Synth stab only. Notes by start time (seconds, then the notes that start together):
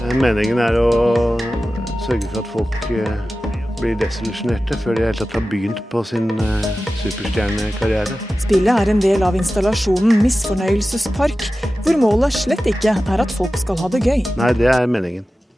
0.92 G#3 D#4 D#5
2.82 G#3 D#4 D#5
4.73 G#3 D#4 D#5
5.68 G#3 D#4 D#5
6.63 G#3 D#4 D#5
8.54 G#3 D#4 D#5
10.44 G#3 D#4 D#5
12.35 G#3 D#4 D#5
14.25 G#3 D#4 D#5